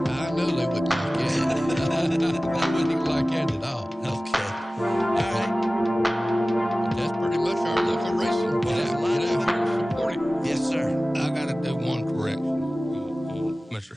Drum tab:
HH |xxxxxx-xxxxxxxxx|xxxxxx-xxxxxxxxx|xxxxxx-xxxxxxx--|----------------|
CP |----x-------x---|----x----x--x---|----x-------x---|----------------|
BD |o-------o-------|o-------o-------|o-------o-----o-|----------------|